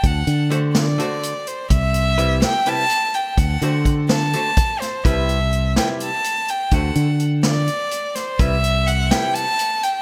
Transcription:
<<
  \new Staff \with { instrumentName = "Violin" } { \time 7/8 \key c \lydian \tempo 4 = 126 fis''4 r8 d''4. c''8 | e''4. g''8 a''4 g''8 | fis''4 r8 a''4. c''8 | e''4. g''8 a''4 g''8 |
fis''4 r8 d''4. c''8 | e''4 fis''8 g''8 a''4 g''8 | }
  \new Staff \with { instrumentName = "Hollow-body jazz guitar" } { \time 7/8 \key c \lydian r4 <d a fis' c''>8 r8 <d a fis' c''>8 r4 | r4 <c g e' b'>8 r8 <c g e' b'>8 r4 | r8 <d a fis' c''>4. <d a fis' c''>8 r4 | <c g e' b'>8 r4 <c g e' b'>8 r4. |
<d a fis' c''>8 r2. | <c g e' b'>8 r4 <c g e' b'>8 r4. | }
  \new Staff \with { instrumentName = "Fingered electric bass" } { \clef bass \time 7/8 \key c \lydian d,8 d2 r4 | c,2 r4. | d,8 d2 r4 | c,2 r4. |
d,8 d2 r4 | c,2 r4. | }
  \new DrumStaff \with { instrumentName = "Drums" } \drummode { \time 7/8 <hh bd>8 hh8 hh8 <hh sn>8 hh8 hh8 hh8 | <hh bd>8 hh8 hh8 <hh sn>8 hh8 hh8 hh8 | <hh bd>8 hh8 <hh bd>8 <hh sn>8 hh8 <hh bd>8 <hh sn>8 | <hh bd>8 hh8 hh8 <hh sn>8 hh8 hh8 hh8 |
<hh bd>8 hh8 hh8 <hh sn>8 hh8 hh8 <hh sn>8 | <hh bd>8 hh8 hh8 <hh sn>8 hh8 hh8 hh8 | }
>>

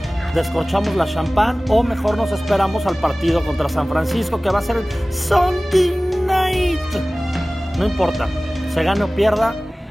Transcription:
<<
  \new Staff \with { instrumentName = "Violin section" } { \time 4/4 \key f \dorian \tempo 4 = 74 f''8. ees''8. c''8 c''8 ees''4 d''8~ | d''8 c''4 d''8 c''8 d''4 r8 | ees''8. f''8. ees''4. c''8 ees''8 | }
  \new Staff \with { instrumentName = "Grand piano" } { \time 4/4 \key f \dorian f8 c'8 ees'8 c'8 c8 c'8 ees'4 | ees'8 c'8 f'8 aes'8 f'8 aes'8 f'8 aes'8 | ees8 c'8 ees'8 c'8 ees8 c'8 ees'8 ees8 | }
  \new Staff \with { instrumentName = "Sub bass" } { \clef bass \time 4/4 \key f \dorian ees,8. ees,4~ ees,16 ees,4. d,8 | ees,8. ees,8. c,8 ees,4. d,8 | ees,8. ees,4~ ees,16 ees,4. aes,,8 | }
  \new DrumStaff \with { instrumentName = "Drums" } \drummode { \time 4/4 <hh bd>8 hh8 <hh sn>8 <hh bd>8 <hh bd>8 hh8 <hh sn>8 hh8 | <hh bd>8 hh8 <hh sn>8 <hh bd>8 <hh bd>8 <hh bd>8 <hh sn>8 hh8 | <hh bd>8 hh8 <hh sn>8 <hh bd>8 <hh bd>8 hh8 <hh sn>8 hh8 | }
>>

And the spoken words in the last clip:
¿Descorchamos la champán? ¿O mejor nos esperamos al partido contra San Francisco que va a ser el Sunday Night? No importa, se gane o pierda,